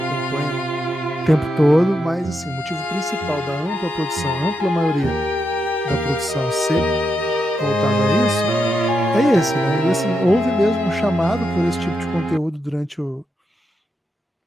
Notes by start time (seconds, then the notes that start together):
Already playing: C3 F4 F5
1.30 E4 G4
2.24 F2 F5
2.70 F4 G#4
3.21 F2
3.70 F4 G#4 A#5
4.16 F2
4.60 F4 G#4 G#5
5.02 D#2 G4 A#4 G5
5.46 G4 A#4
5.88 D#2 F5
6.32 G4 A#4 D#5
6.76 D#2
7.19 G4 A#4
7.61 G#2 G#4 C5 D#5
8.48 A#2 F4 C#5
8.89 G#5
9.34 C3 E4 A#4 G5
9.81 C#4 E5
10.29 F2 C4 G#4 E5
11.22 C4 G#4 F5